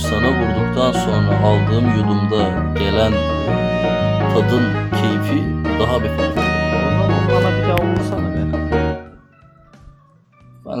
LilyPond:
<<
  \new Staff \with { instrumentName = "Trumpet section" } { \time 4/4 \key ees \minor \tempo 4 = 166 << { ees''4 des''4 des''4 bes'4 | ces''8 des''8 ees''8 ees''2 r8 | r1 | r1 |
r1 | r1 | r1 | } \\ { <ges' bes'>4 <ges' bes'>4 <ges' bes'>4 <des' ges'>4 | <ees' ges'>4. <ges' ces''>2 r8 | r1 | r1 |
r1 | r1 | r1 | } >> }
  \new Staff \with { instrumentName = "Grand piano" } { \time 4/4 \key ees \minor <ees ees' ees''>8 <ges ges' ges''>4 <bes bes' bes''>4 <ges ges' ges''>8 <ees ees' ees''>8 <ges ges' ges''>8~ | <ges ges' ges''>8 <ees' ees'' ees'''>8 <ges ges' ges''>8 <aes aes' aes''>4 <ges ges' ges''>8 <ees' ees'' ees'''>4 | <ees ees' ees''>4 <ees ees' ees''>8 <ges ges' bes'>4 <ges ges' bes'>4 <ges ges' aes'>8~ | <ges ges' aes'>8 <ees ees' ees''>4 <ges ges' aes'>8 <ees ees' ees''>8 <ees ees' ees''>4 <ees ees' ees''>8 |
<ees ees' ees''>4 <ees ees' ees''>8 <ges ges' bes'>4 <ges ges' bes'>4 <ges ges' aes'>8~ | <ges ges' aes'>8 <ees ees' ees''>4 <ges ges' aes'>8 <ees ees' ees''>8 <ees ees' ees''>4 <ees ees' ees''>8 | <ees bes des' ees' ges' bes'>8 r2. r8 | }
  \new Staff \with { instrumentName = "Horn section" } { \time 4/4 \key ees \minor r1 | r2. r8 <bes bes'>8~ | <bes bes'>8 <des' des''>4 <ees' ees''>2 <des' des''>8 | <ces' ces''>4 <aes aes'>8 <ges ges'>4 r4 <bes bes'>8~ |
<bes bes'>8 <des' des''>8 <des' des''>8 <ees' ees''>2 <des' des''>8 | <ces' ces''>4 <aes aes'>8 <ges ges'>4 r4. | ees'8 r2. r8 | }
  \new Staff \with { instrumentName = "Fingered electric bass" } { \clef bass \time 4/4 \key ees \minor ees,4. bes,,4. aes,,4~ | aes,,4. aes,4 f,8 ees,4~ | ees,4. bes,,4. aes,,4~ | aes,,4. aes,4. ees,4~ |
ees,4. ees,4. aes,,4~ | aes,,4. aes,4 f,8 ees,4 | ees,8 r2. r8 | }
>>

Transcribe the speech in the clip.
sana vurduktan sonra aldığım yudumda gelen e, tadın keyfi daha bir farklı oluyor. O zaman bana bir daha vursana be. Ben